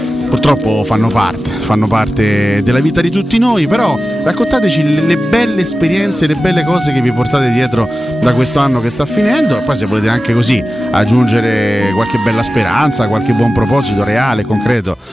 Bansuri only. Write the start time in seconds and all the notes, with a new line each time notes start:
0.21 F#5
0.27 D#5
3.66 D#5
4.32 D#5
5.00 C#5
5.70 D#5
6.33 G#5
6.39 F#5
7.07 F#5
7.70 F#5
7.74 D#5
9.09 D#5
10.11 C#5
10.45 D#5
11.05 G#5
11.13 F#5
11.81 A#5
12.33 G#5
12.84 F#5
13.15 G#5
13.83 F#5
14.51 G#5